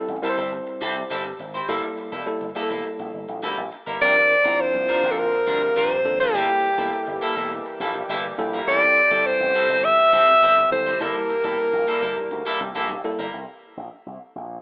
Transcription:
Already playing: G3 C4 E4 A4
0.09 A1, muted clean electric guitar stroke
0.22 G3 C4 E4 A4 A#4
0.29 C5
0.37 G1 G3 C4 E4 A4
0.52 muted clean electric guitar stroke
0.67 muted clean electric guitar stroke
0.81 C2 G3 C4 E4 A4
0.96 muted clean electric guitar stroke
1.10 G1 G3 C4 E4 A4
1.25 muted clean electric guitar stroke
1.39 G#1, muted clean electric guitar stroke
1.54 G3 C4 E4 C5
1.68 G1 G3 A#3 E4 A4
1.83 muted clean electric guitar stroke
1.98 muted clean electric guitar stroke
2.12 E1 G3 A#3 E4 A4
2.26 G3 A#3 E4 A4, muted clean electric guitar stroke
2.41 G1, muted clean electric guitar stroke
2.55 G3 A#3 E4 G#4 A4
2.63 A4
2.70 E1 G3 A#3 E4 A4
2.85 muted clean electric guitar stroke
2.99 A#1, muted clean electric guitar stroke
3.14 G1
3.29 A#1, muted clean electric guitar stroke
3.43 D2 G3 A#3 E4 A4
3.57 A#1, muted clean electric guitar stroke
3.72 muted clean electric guitar stroke
3.86 G1 G3 A#3 E4 A#4
4.01 C2 D3 F3 G3 A#3 C4 D4 F4 A#4 D5
4.16 muted clean electric guitar stroke
4.30 muted clean electric guitar stroke
4.44 A#1 F3 G3 C4 D4 E4 F4 A#4
4.59 C5, muted clean electric guitar stroke
4.74 C2, muted clean electric guitar stroke
4.88 G3 D4 F4 A#4
5.03 A#1 G3 D4 F4 A#4
5.11 A4
5.18 A#4, muted clean electric guitar stroke
5.32 muted clean electric guitar stroke
5.47 D2 G3 D4 F4 A#4
5.62 muted clean electric guitar stroke
5.76 A#1 G3 D4 F4 A#4 C5
5.91 muted clean electric guitar stroke
6.05 G#1 F3 C4 D4 A4, muted clean electric guitar stroke
6.20 G3 D4 F4 G4 C5
6.34 G1 E3 G3 A#3 E4 G4 A4
6.49 muted clean electric guitar stroke
6.63 muted clean electric guitar stroke
6.77 E1 G3 A#3 E4 A4
6.93 muted clean electric guitar stroke
7.07 G1, muted clean electric guitar stroke
7.21 G3 A#3 E4 A4
7.36 E1 G3 A#3 E4 A4
7.51 muted clean electric guitar stroke
7.66 muted clean electric guitar stroke
7.80 A#1 G3 A#3 E4 A4
7.95 muted clean electric guitar stroke
8.09 G1 G3 A#3 E4 A4
8.24 muted clean electric guitar stroke
8.38 A#1 G3 A#3 E4 A4, muted clean electric guitar stroke
8.53 G3 A#3 E4 A#4
8.67 A1 G3 C4 E4 A4 D5
8.82 muted clean electric guitar stroke
8.97 muted clean electric guitar stroke
9.11 G1 G3 C4 E4 A4
9.26 C5, muted clean electric guitar stroke
9.40 A1, muted clean electric guitar stroke
9.54 G3 C4 E4 A4
9.69 G1 C4 E4 A4
9.83 E5, muted clean electric guitar stroke
9.98 muted clean electric guitar stroke
10.12 C2 G3 C4 E4 A4
10.28 muted clean electric guitar stroke
10.42 G1 G3 C4 E4 A4
10.57 muted clean electric guitar stroke
10.71 G#1 G3 C4 E4 A4 C5, muted clean electric guitar stroke
10.86 G3 C4 E4 C5
11.00 G1 G3 A#3 E4 A4 A#4 A5
11.15 muted clean electric guitar stroke
11.29 muted clean electric guitar stroke
11.44 E1 G3 A#3 E4 A4 A5
11.58 muted clean electric guitar stroke
11.73 A#1, muted clean electric guitar stroke
11.87 G3 A#3 E4 A4
12.02 G1 G3 A#3 E4 A4
12.17 G2, muted clean electric guitar stroke
12.31 D2, muted clean electric guitar stroke
12.46 G3 A#3 E4 A4
12.61 C2, muted clean electric guitar stroke
12.75 A#1 G3 A#3 E4 A4
12.89 A#1, muted clean electric guitar stroke
13.04 G3 A#3 E4 A4, muted clean electric guitar stroke
13.19 G1 G3 A#3 E4 A#4
13.34 C2
13.77 A#1
14.06 C2
14.36 A#1

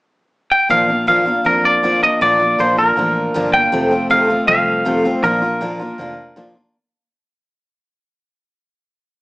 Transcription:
0.52 G5
0.69 A#1 A#2 F3 A#3 D4 F4 F5
0.88 A#3 D4 F4
1.07 A#2 F3 A#3 D4 F4 F5
1.26 A#3 D4 F4
1.44 F2 F3 A#3 D4 F4 A#4
1.65 D5
1.83 A#2 F3 A#3 D4 F4
2.02 A#3 D4 F4 D#5
2.21 A#1 A#2 F3 A#3 D4 F4 D5
2.40 A#3 D4 F4
2.59 A#1 A#2 F3 A#3 D4 F4 C5
2.77 A#3 D4 F4 A#4
2.96 A1 F3 A#3 D4 F4
3.34 G1 A#2 F3 A#3 D4 F4
3.53 A#3 D4 F4 G5
3.72 F1 F2 C3 F3 A3 C4 F4
3.91 F3 A3 C4 F4
4.10 F2 C3 F3 A3 C4 F4 F5
4.28 F3 A3 C4 F4
4.47 C2 F3 A3 C4 F4 F5
4.85 F2 C3 F3 A3 C4 F4
5.04 F3 A3 C4 F4
5.23 A#1 A#2 F3 A#3 D4 F4 A#4
5.42 A#3 D4 F4
5.61 A#2 F3 A#3 D4 F4
5.79 A#3 D4 F4
5.98 F1 F3 A#3 D4 F4
6.36 A#2 F3 A#3 D4 F4
6.55 A#3 D4 F4

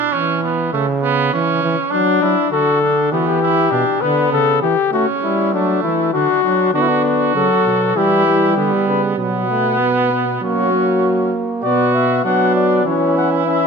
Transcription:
Already playing: D4
0.12 E3 C#4
0.43 B3
0.73 C#3 A3
1.02 B3
1.33 E3 C#4
1.63 E3
1.91 F#3 D4
2.22 F#3 E4
2.51 D3 F#4 A4
2.81 D4
3.12 E3 B3 G4
3.18 F#4
3.26 G4
3.42 E4
3.71 B2 D4
4.01 D3 B3 B4
4.32 C#3 A4
4.62 E3 G4
4.92 A3 C#4 F#4
5.23 G3 E4
5.53 F#3 A3 D4
5.83 E3 E4
6.13 D3 D4 F#4
6.44 F#3 D4
6.74 D3 B3 D4 F#4
6.81 E4
6.88 D4
7.05 F#4
7.35 C#3 F#3 A4
7.65 B2
7.95 E3 G3 E4 G4
8.27 G3
8.56 D3 B3
8.88 C#3 B4
9.18 B2 F#3 B3 F#5
9.50 A3
9.80 B3
10.12 B3
10.41 F#3 A#3 C#4 F#4
10.73 A#3
11.63 B2 B3 F#4 D5
11.94 E5
12.24 F#3 B3 D4 F#5
12.55 D5
12.85 E3 C#4 E4 C#5
13.17 F#5
13.46 C#4 E5

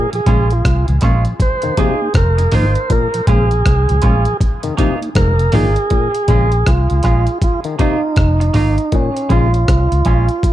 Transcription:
0.13 A#2 F3 G#4, closed hi-hat
0.26 A#1 C#3 G#3 A#3 C#4 F4, kick, closed hi-hat
0.50 A#2 F3 F4, closed hi-hat
0.65 C2, kick, cross-stick, closed hi-hat
0.88 C#2 A#2 F3, closed hi-hat
1.01 A#1 G#3 A#3 C#4 F4, kick, cross-stick, closed hi-hat
1.25 A#2 F3, closed hi-hat
1.40 C5, kick, closed hi-hat
1.62 F2 C3 D#3, closed hi-hat
1.77 C3 F3 A#3 D#4 F4 G#4, kick, closed hi-hat
2.02 A#3 D#4
2.14 F1 A#4, kick, cross-stick, closed hi-hat
2.38 F2 C3, muted clean electric guitar stroke, closed hi-hat
2.52 G#1 F3 A#3 D#4 F4 C5, kick, open hi-hat
2.75 closed hi-hat
2.90 A#2 A#4, kick, closed hi-hat
3.14 A#2 F3, closed hi-hat
3.27 A#1 C#3 G#3 A#3 C#4 F4 G#4, kick, closed hi-hat
3.51 A#2 F3, closed hi-hat
3.66 C2, kick, cross-stick, closed hi-hat
3.89 C#2 A#2 F3, closed hi-hat
4.02 A#1 G#3 A#3 C#4 F4, kick, closed hi-hat
4.25 A#2 F3, closed hi-hat
4.41 kick, closed hi-hat
4.63 F2 C3 D#3, closed hi-hat
4.77 C3 F3 A#3 D#4 F4, kick, closed hi-hat
5.01 A#3 D#4, closed hi-hat
5.15 F1 G#2 A#4, kick, cross-stick, closed hi-hat
5.39 F2 C3, closed hi-hat
5.52 G#1 A#2 F3 A#3 D#4 F4 G#4, kick, open hi-hat
5.76 closed hi-hat
5.90 A#2, kick, closed hi-hat
6.15 closed hi-hat
6.28 A#1 C#3 G#3 C#4 F4, kick, closed hi-hat
6.52 closed hi-hat
6.66 C2 F4, kick, cross-stick, closed hi-hat
6.90 C#2, closed hi-hat
7.03 A#1 G#3 C#4 F4, kick, cross-stick, closed hi-hat
7.27 closed hi-hat
7.42 F4, kick, closed hi-hat
7.64 D#3, closed hi-hat
7.79 C3 A#3 D#4 F4, kick, closed hi-hat
8.16 F1, kick, cross-stick, closed hi-hat
8.40 muted clean electric guitar stroke, closed hi-hat
8.54 G#1 A#3 D#4 F4, kick, open hi-hat
8.78 closed hi-hat
8.92 A#2 C#4, kick, closed hi-hat
9.17 closed hi-hat
9.29 A#1 C#3 G#3 C#4 F4, kick, closed hi-hat
9.54 closed hi-hat
9.68 C2, kick, cross-stick, closed hi-hat
9.92 C#2, closed hi-hat
10.05 A#1 G#3 C#4 F4, kick, closed hi-hat
10.28 closed hi-hat
10.43 kick, closed hi-hat

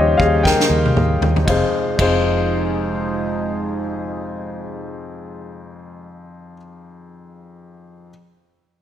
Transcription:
Already playing: D#2 C#3 F3 G3 A#3 C#4 D#4 F4 G4 C5 C#5 D#5
0.17 D#2 G#4 F5, kick
0.43 A#4 G5, kick, snare
0.60 snare
0.70 D#2
0.86 high tom
0.96 D#2, mid tom
1.21 D#2, floor tom
1.36 floor tom
1.46 F1 F2 C3 F3 G#3 D#4 F4 G#4, kick, ride
1.50 C5
1.97 F1 F2 D#4 F4 G#4, kick, ride
2.02 C5

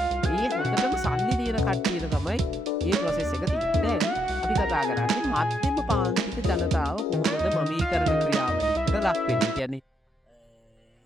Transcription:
Already playing: F5
0.10 C2, closed hi-hat
0.23 B1 C#4 F#4 A4 B4 E5 G#5, kick, closed hi-hat
0.38 closed hi-hat
0.49 C#4 F#4 A4 B4 F#5, closed hi-hat
0.65 B2, closed hi-hat
0.78 snare, clap, closed hi-hat
0.92 B1, closed hi-hat
1.04 B2, kick, closed hi-hat
1.19 closed hi-hat
1.31 kick, closed hi-hat
1.46 B1, closed hi-hat
1.58 B2 C#4 F#4 A4 B4 D#5, kick, closed hi-hat
1.65 E5
1.73 closed hi-hat
1.85 F#5, snare, clap, closed hi-hat
1.99 B1, closed hi-hat
2.12 F#2 B5, kick, open hi-hat
2.27 F2, closed hi-hat
2.39 E1 D4 F#4 A4 B4 E5, kick, closed hi-hat
2.53 closed hi-hat
2.66 D4 F#4 A4 B4 D5, closed hi-hat
2.81 E2, closed hi-hat
2.93 D5, snare, clap, closed hi-hat
3.08 E1, closed hi-hat
3.20 E2, closed hi-hat
3.34 closed hi-hat
3.47 E5, kick, closed hi-hat
3.61 E1, closed hi-hat
3.74 E2 D4 F#4 A4 B4 E5, kick, closed hi-hat
3.89 closed hi-hat
4.01 F#5, snare, clap, closed hi-hat
4.15 E1, closed hi-hat
4.28 C2, open hi-hat
4.43 B1, closed hi-hat
4.55 A#1 C4 F4 G#4 A#4 D#5 A#5, kick, closed hi-hat
4.70 closed hi-hat
4.82 C4 F4 G#4 A#4 D#5 G#5, closed hi-hat
4.97 A#2, closed hi-hat
5.10 snare, clap, closed hi-hat
5.24 A#1, closed hi-hat
5.36 A#2, closed hi-hat
5.51 closed hi-hat
5.63 kick, closed hi-hat
5.77 A#1, closed hi-hat
5.90 A#2 C4 F4 G#4 A#4 C5, kick, closed hi-hat
6.05 closed hi-hat
6.17 snare, clap, closed hi-hat
6.32 A#1, closed hi-hat
6.44 D#2 C#4 F4 G#4 A#4 D#5, kick, open hi-hat
6.59 E2, closed hi-hat
6.71 D#2, kick, closed hi-hat
6.86 closed hi-hat
6.98 C#4 F4 G4 A#4 D#5, closed hi-hat
7.05 G#4
7.12 D#3, closed hi-hat
7.25 D#5, snare, clap, closed hi-hat
7.39 D#2, closed hi-hat
7.52 D#3, closed hi-hat
7.66 closed hi-hat
7.79 F5, kick, closed hi-hat
7.93 D#2, closed hi-hat
8.06 D#3 C#4 F4 G#4 A#4 D#5, kick, closed hi-hat
8.21 closed hi-hat
8.33 D#5, snare, clap, closed hi-hat
8.48 F2, closed hi-hat
8.60 C#2 D#5, open hi-hat
8.75 C2 E5, closed hi-hat
8.87 B1 C#4 F#4 A4 B4 E5, kick, closed hi-hat
9.02 closed hi-hat
9.14 C#4 F#4 A4 B4 C#5, closed hi-hat
9.29 B2, closed hi-hat
9.42 snare, clap, closed hi-hat
9.56 B1, closed hi-hat

